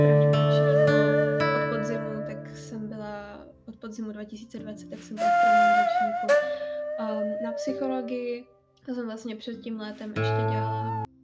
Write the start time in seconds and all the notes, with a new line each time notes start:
Already playing: D3 D5
0.33 A3
0.87 D4
1.40 E4
5.19 F5
6.28 D5
6.93 D#5
7.10 D5
7.29 D#5
7.47 D5
10.16 A2
10.21 G#5
10.36 A5